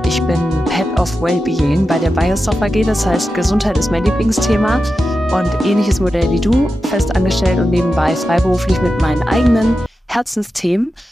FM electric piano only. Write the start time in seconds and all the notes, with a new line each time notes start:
0.03 B3 C4 E4 F#4
0.65 B3 C4 E4 G#4
1.27 B3 C4 E4 F#4
1.89 B3 C4 E4 F#4
2.51 A3 B3 D4 F#4
3.12 A3 B3 D4 F#5
3.74 A3 B3 D4 A4
4.36 A3 B3 D4 F#4
4.98 B3 D#4 E4 F#4
5.60 B3 D#4 E4 F#4
6.21 A#3 C#4 E4 G#4
6.84 D#4 G#4
6.99 E4 A#4
7.15 G#4 C#5
7.30 A#4 E5
7.45 A#3 C#4 D#4 F#4
8.07 A#3 C#4 D#4 F#4
8.68 A#2 C#4 D#4 F#4
9.30 A#3 C#4 D#4 F#4